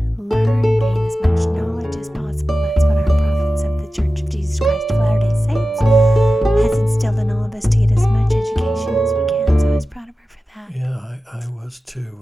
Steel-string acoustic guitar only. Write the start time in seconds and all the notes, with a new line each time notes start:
0.31 A2 A4
0.47 C#5
0.63 A4
0.81 C#5
0.95 A4
1.23 A2
1.54 A#2
1.84 C#3
2.16 D2
2.49 D5
3.08 D2 D5
3.40 F4
3.99 D2
4.61 D5
4.91 E2
5.21 F2
5.52 G2 D5
5.81 A2 A3 C#4 G4
5.86 C#5
6.16 A4
6.45 G#4
6.64 A4
6.72 A2
7.04 G4
7.65 A2
7.97 G4
8.30 A4
8.55 A2
8.61 C#5
8.86 A#2 C#5
9.15 C#3
9.46 D2 D3 D4 F4 D5